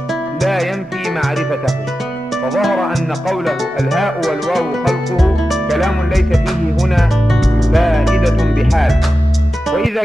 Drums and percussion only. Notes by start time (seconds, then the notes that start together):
0.09 shaker
0.27 darbuka ka
0.41 darbuka tek, darbuka dum, shaker
0.60 shaker
0.73 shaker
0.91 darbuka ka
1.04 shaker
1.23 darbuka dum, shaker
1.36 shaker
1.67 darbuka dum, shaker
1.87 shaker
2.00 shaker
2.32 shaker
2.51 shaker
2.64 shaker
2.82 darbuka ka
2.94 darbuka tek, darbuka dum, shaker
3.15 shaker
3.27 shaker
3.59 shaker
3.78 darbuka dum, shaker
3.91 shaker
4.23 shaker
4.42 shaker
4.55 shaker
4.87 darbuka dum, shaker
5.06 shaker
5.19 kick, shaker
5.38 darbuka ka
5.50 darbuka tek, shaker
5.70 shaker
5.83 shaker
6.02 darbuka ka
6.14 kick, shaker
6.34 kick, darbuka dum, shaker
6.47 clap, shaker
6.79 darbuka dum, shaker
6.97 kick, shaker
7.11 shaker
7.30 darbuka dum
7.43 shaker
7.62 shaker
7.74 kick, shaker
7.93 darbuka ka
8.07 darbuka tek, shaker
8.26 shaker
8.39 shaker
8.70 kick, shaker
8.89 kick, darbuka dum, shaker
9.03 clap, shaker
9.34 shaker
9.53 shaker
9.66 shaker